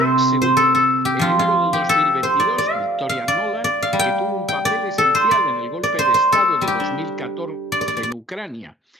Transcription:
guzheng
Already playing: C3 G3 G4 A4 C5
0.42 C5
0.57 A4
0.75 A4
1.05 G4
1.19 F3 F4
1.39 F4
1.73 G4
1.89 A4
2.23 C5
2.40 D5
2.58 F5
3.09 F5
3.28 D5
3.64 D5
3.83 F5
3.93 G3
3.99 G5
4.48 G5
4.65 D5
4.98 A4
5.15 C5
5.31 D5
5.83 D5
5.99 C5
6.14 C5
6.32 A4
6.61 G3
6.67 G4
6.80 D4
7.72 D5
7.81 D5
7.88 D5
7.97 D5
8.03 D5

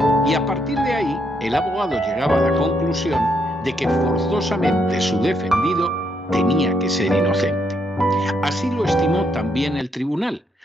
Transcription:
grand piano
Already playing: C#2
0.00 A3 C#4 A4 A5
0.77 G#5
1.53 F#5
1.91 E5
2.26 E2 B3 C#4 C#5
2.30 G4
3.13 A5
3.84 E2 B3 C#4 G5
3.89 G4
4.60 F#2 A#3 C#4 F#5
4.65 F#4
5.51 D6
6.29 F#2 A#3 C#4 C#6
6.33 F#4
7.07 G2 B3 B4 D5
7.97 G2 B3 B4 B5
8.84 E2 B3 C#4 G5
8.89 B4

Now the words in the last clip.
Y a partir de ahí, el abogado llegaba a la conclusión de que forzosamente su defendido tenía que ser inocente. Así lo estimó también el tribunal,